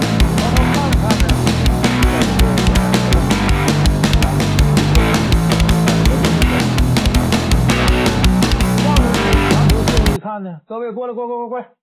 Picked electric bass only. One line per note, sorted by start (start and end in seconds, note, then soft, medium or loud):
0.00 0.19 A1 medium
0.20 0.38 C2 medium
0.39 0.56 E1 medium
0.57 0.74 E1 medium
0.75 0.92 E1 medium
0.93 1.10 E1 medium
1.11 1.29 E1 medium
1.29 1.47 E1 medium
1.48 1.65 E1 medium
1.66 1.84 B1 medium
1.85 2.02 B1 medium
2.03 2.20 B1 medium
2.21 2.38 F#1 medium
2.39 2.57 B1 medium
2.57 2.75 B1 medium
2.76 3.11 B1 medium
3.13 3.29 F#1 medium
3.30 3.48 G1 medium
3.49 3.65 G1 loud
3.66 3.84 G1 medium
3.86 4.02 G1 medium
4.03 4.21 G1 medium
4.23 4.40 G1 medium
4.40 4.58 G1 medium
4.59 4.76 D2 medium
4.76 4.95 G1 medium
4.95 5.12 A1 medium
5.13 5.31 E1 medium
5.32 5.49 A1 medium
5.50 5.68 A1 medium
5.69 6.04 A1 medium
6.05 6.22 C2 medium
6.23 6.41 D#2 medium
6.42 6.59 E1 loud
6.59 6.77 E1 medium
6.79 6.95 E1 medium
6.96 7.14 E1 medium
7.15 7.32 E1 medium
7.33 7.50 E1 medium
7.52 7.69 B1 medium
7.69 7.87 B1 medium
7.88 8.05 B1 medium
8.06 8.23 F#1 medium
8.24 8.42 B1 medium
8.42 8.60 B1 medium
8.61 8.96 B1 medium
8.97 9.14 D2 medium
9.14 9.32 G1 medium
9.33 9.51 G1 medium
9.52 9.69 G1 medium
9.70 9.87 G1 medium
9.88 10.06 G1 medium
10.07 10.16 G1 medium